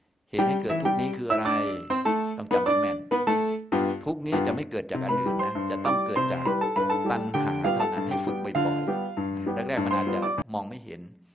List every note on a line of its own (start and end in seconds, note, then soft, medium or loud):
0.38 0.55 G3 medium
0.38 0.55 G4 medium
0.38 0.55 G5 medium
0.69 0.78 E3 medium
0.69 0.78 E4 medium
0.69 0.78 E5 medium
0.85 1.10 G3 medium
0.85 1.10 G4 medium
0.85 1.10 G5 medium
1.30 1.38 E4 medium
1.30 1.38 E5 medium
1.30 1.38 E6 medium
1.45 1.70 D4 medium
1.45 1.70 D5 medium
1.45 1.70 D6 medium
1.90 1.98 C4 medium
1.90 1.98 C5 medium
1.90 1.98 C6 medium
2.05 2.30 A3 medium
2.05 2.30 A4 medium
2.05 2.30 A5 medium
2.51 2.59 B3 medium
2.51 2.59 B4 medium
2.51 2.59 B5 medium
2.66 2.91 D4 medium
2.66 2.90 D5 medium
2.66 2.90 D6 medium
3.11 3.20 B3 medium
3.11 3.19 B4 medium
3.11 3.20 B5 medium
3.27 3.51 A3 medium
3.27 3.51 A4 medium
3.27 3.51 A5 medium
3.72 3.88 G2 medium
3.72 3.88 B3 medium
3.72 3.88 F4 medium
3.72 3.88 G4 medium
4.32 4.49 G2 medium
4.32 4.49 B3 medium
4.32 4.49 F4 medium
4.32 4.49 G4 medium
4.94 5.19 C3 medium
5.09 5.37 B4 medium
5.09 5.37 B5 medium
5.26 5.42 G3 soft
5.26 5.42 E4 soft
5.26 5.42 G4 soft
5.39 5.82 C5 soft
5.39 5.82 C6 medium
5.55 5.80 G2 medium
5.85 6.02 G3 soft
5.85 6.02 E4 soft
5.85 6.02 G4 soft
5.85 6.13 D5 medium
5.85 6.13 D6 medium
6.16 6.41 C3 medium
6.16 6.44 C5 medium
6.16 6.44 C6 medium
6.45 6.62 G3 soft
6.45 6.63 E4 soft
6.45 6.63 G4 soft
6.45 6.60 B4 medium
6.45 6.60 B5 medium
6.61 6.75 A4 medium
6.61 6.75 A5 medium
6.76 7.01 G2 medium
6.76 6.90 B4 medium
6.76 6.90 B5 medium
6.90 7.33 A4 medium
6.90 7.26 A5 medium
7.05 7.21 G3 soft
7.05 7.22 E4 soft
7.05 7.22 G4 soft
7.34 7.60 D3 medium
7.34 7.63 G4 medium
7.34 7.58 G5 medium
7.64 7.81 G3 soft
7.64 7.82 B3 soft
7.64 7.79 F4 medium
7.64 7.82 G4 soft
7.64 7.80 F5 medium
7.80 8.09 A4 medium
7.80 8.04 A5 medium
7.97 8.22 G2 medium
8.11 8.26 G4 medium
8.11 8.47 G5 medium
8.27 8.43 G3 soft
8.27 8.44 B3 soft
8.27 8.43 G4 soft
8.55 8.81 D3 medium
8.55 9.43 F4 medium
8.55 9.28 F5 medium
8.87 9.04 G3 soft
8.87 9.04 B3 soft
8.87 9.04 G4 medium
9.17 9.42 G2 medium
9.46 9.63 G3 soft
9.46 9.63 B3 soft
9.46 9.64 G4 soft
9.77 10.03 G2 medium
9.91 10.20 C5 medium
9.91 10.16 C6 medium
10.07 10.24 G3 soft
10.07 10.24 B3 soft
10.07 10.24 F4 medium
10.22 10.42 D5 medium
10.22 10.42 D6 medium
10.38 10.42 D2 medium